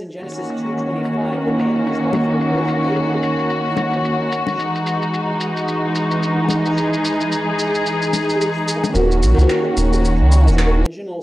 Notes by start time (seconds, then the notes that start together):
0.22 D#3 A#3 C#4 F#4, shaker
0.39 shaker
0.50 shaker
0.66 shaker
0.78 shaker
1.05 shaker
1.21 shaker
1.33 shaker
1.59 shaker
1.75 shaker
1.87 shaker
2.13 high bongo, shaker
2.30 shaker
2.41 shaker
2.57 shaker
2.68 shaker
2.84 shaker
2.96 shaker
3.23 shaker
3.39 shaker
3.50 shaker
3.77 high bongo, shaker
3.93 shaker
4.05 shaker
4.32 shaker
4.47 high bongo, shaker
4.58 E3 G#3 D#4, shaker
4.75 shaker
4.87 shaker
5.02 shaker
5.14 shaker
5.41 shaker
5.57 shaker
5.68 shaker
5.95 shaker
6.11 shaker
6.23 shaker
6.49 high bongo, shaker
6.66 shaker
6.77 G#4, shaker
6.93 shaker
7.05 shaker
7.21 shaker
7.32 shaker
7.59 shaker
7.75 shaker
7.86 shaker
8.02 shaker
8.13 high bongo, shaker
8.30 shaker
8.41 shaker
8.68 shaker
8.84 high bongo, shaker
8.93 D#1 D#3 A#3 C#4 F#4, shaker
9.12 shaker
9.22 A#1, shaker
9.34 C#2 D#3 A#3
9.39 C#4 F#4, shaker
9.49 finger snap, shaker
9.77 D#1, shaker
9.93 shaker
10.05 shaker
10.20 C#2
10.32 shaker
10.47 D#1, shaker
10.58 finger snap, shaker